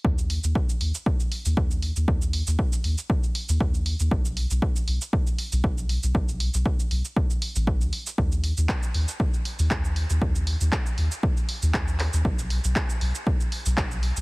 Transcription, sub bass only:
0.05 0.39 D#2 loud
0.44 0.53 D#2 medium
0.81 0.92 D#2 medium
1.45 1.55 D#2 loud
1.57 1.91 D#2 medium
1.96 2.05 D#2 medium
2.08 2.42 D#2 loud
2.47 2.56 D#2 medium
2.84 2.95 D#2 medium
3.49 3.58 D#2 medium
3.60 3.95 D#2 medium
4.00 4.09 D#2 medium
4.11 4.46 B1 loud
4.51 4.60 B1 medium
4.88 4.98 B1 medium
5.52 5.61 B1 loud
5.64 5.98 B1 medium
6.03 6.12 B1 medium
6.15 6.49 B1 medium
6.54 6.63 B1 medium
6.91 7.02 B1 medium
7.56 7.83 A1 loud
7.81 7.90 D2 loud
8.18 8.52 D#2 loud
8.57 8.66 D#2 medium
8.94 9.05 D#2 medium
9.59 9.68 D#2 loud
9.71 10.05 D#2 medium
10.10 10.19 D#2 medium
10.21 10.56 D#2 medium
10.61 10.70 D#2 medium
10.98 11.09 D#2 medium
11.62 11.71 D#2 medium
11.74 12.08 D#2 medium
12.13 12.22 D#2 medium
12.25 12.59 B1 loud
12.64 12.73 B1 medium
13.01 13.12 B1 medium
13.66 13.75 B1 loud
13.77 14.12 B1 medium
14.17 14.22 B1 medium

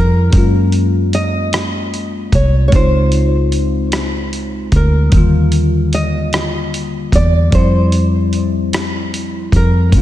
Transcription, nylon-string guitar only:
0.00 1.10 A#4 medium
1.15 2.29 D#5 medium
2.35 2.67 C#5 medium
2.68 2.74 C#5 medium
2.75 4.80 C5 medium
4.76 5.98 A#4 medium
5.94 7.15 D#5 medium
7.15 7.54 D5 medium
7.55 9.59 C5 medium
9.56 10.02 A#4 medium

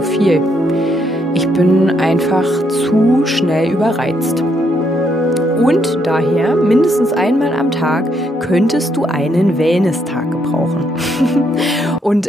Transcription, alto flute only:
0.04 0.55 F#4 medium
0.54 1.27 E4 medium
1.53 2.05 F#4 medium
2.03 3.54 G#4 medium
4.05 4.83 E4 medium
4.82 5.08 C#5 medium
5.07 5.83 B4 medium
5.81 6.08 A4 medium
6.06 7.55 G#4 medium

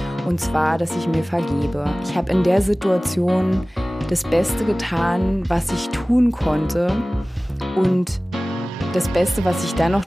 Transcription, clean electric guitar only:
0.00 0.25 G#3 medium
0.00 0.25 C#4 medium
0.00 0.25 F4 medium
0.00 0.25 B4 medium
0.42 0.73 A#3 medium
0.42 0.73 C#4 medium
0.42 0.73 F4 medium
0.42 0.73 A#4 medium
0.90 1.22 A#3 medium
0.90 1.21 C#4 medium
0.90 1.21 F4 medium
0.90 1.21 A#4 medium
1.38 1.69 A#3 medium
1.38 1.69 C#4 medium
1.38 1.69 F4 medium
1.38 1.69 A#4 medium
1.86 2.17 A#3 medium
1.86 2.17 C#4 medium
1.86 2.17 F4 medium
1.86 2.17 A#4 medium
2.33 2.58 A#3 medium
2.33 2.57 C#4 medium
2.33 2.57 F4 medium
2.33 2.57 A#4 medium
2.81 3.13 B3 medium
2.81 3.13 D#4 medium
2.81 3.12 F#4 medium
2.81 3.12 C#5 medium
3.28 3.61 B3 medium
3.28 3.60 D#4 medium
3.28 3.60 F#4 medium
3.28 3.60 C#5 medium
3.76 4.08 B3 medium
3.76 4.08 D#4 medium
3.76 4.08 F#4 medium
3.76 4.08 C#5 medium
4.24 4.48 B3 soft
4.24 4.49 D#4 medium
4.24 4.49 F#4 medium
4.24 4.49 C#5 medium
4.49 4.80 A#3 medium
4.49 4.80 C#4 medium
4.49 4.80 F4 medium
4.49 4.80 A#4 medium
4.96 5.28 A#3 medium
4.96 5.28 C#4 medium
4.96 5.28 F4 medium
4.96 5.28 A#4 medium
5.69 6.00 A#3 medium
5.69 6.00 C#4 medium
5.69 6.00 F4 medium
5.69 6.00 A#4 medium
6.41 6.72 G#3 medium
6.41 6.72 C#4 medium
6.41 6.73 F4 medium
6.41 6.73 B4 medium
6.89 7.20 G#3 medium
6.89 7.20 C#4 medium
6.89 7.20 F4 medium
6.89 7.20 B4 medium
7.61 7.93 G#3 medium
7.61 7.92 C#4 medium
7.61 7.92 F4 medium
7.61 7.92 B4 medium
8.33 8.64 A#3 medium
8.33 8.64 C#4 medium
8.33 8.64 F4 medium
8.33 8.64 C#5 medium
8.81 9.12 A#3 medium
8.81 9.12 C#4 medium
8.81 9.13 F4 medium
8.81 9.13 C#5 medium
9.52 9.84 A#3 medium
9.52 9.84 C#4 medium
9.52 9.84 F4 medium
9.52 9.83 C#5 loud

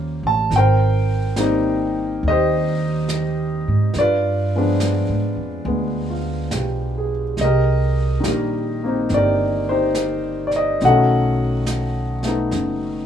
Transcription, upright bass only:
0.00 0.20 D#2 medium
0.23 0.49 A1 medium
0.51 2.18 G#1 medium
2.23 3.63 D#2 medium
3.68 3.93 G#2 medium
3.95 5.05 G2 medium
5.09 5.36 G#2 medium
5.36 5.63 F2 medium
5.65 6.48 D2 medium
6.52 7.35 B1 medium
7.39 8.21 C2 medium
8.25 9.07 A#1 medium
9.10 10.77 G1 medium
10.82 12.48 B1 medium
12.53 13.06 F#1 medium

